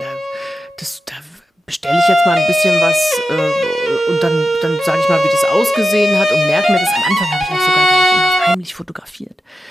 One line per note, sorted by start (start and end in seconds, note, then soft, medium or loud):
0.00 0.46 C#5 soft
1.85 2.33 F5 medium
2.36 3.13 D#5 medium
3.13 3.38 B4 medium
3.38 3.62 C#5 medium
3.62 3.86 B4 medium
3.86 4.81 A#4 medium
4.81 5.72 C#5 medium
5.74 6.63 D#5 medium
6.64 6.77 F5 medium
6.76 6.87 F#5 medium
6.86 6.95 G#5 medium
6.95 7.02 A#5 medium
7.04 7.10 B5 medium
7.10 7.17 C#6 medium
7.16 7.24 B5 medium
7.23 7.32 A#5 medium
7.32 7.41 F#5 medium
7.40 7.50 G#5 medium
7.50 8.37 F#4 medium
7.50 8.41 F#5 medium
8.41 8.54 F5 medium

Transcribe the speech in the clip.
Da, das, da bestelle ich jetzt mal ein bisschen was äh, und dann, dann sage ich mal, wie das ausgesehen hat und merke mir das. Am Anfang habe ich noch sogar, glaube ich, immer heimlich fotografiert.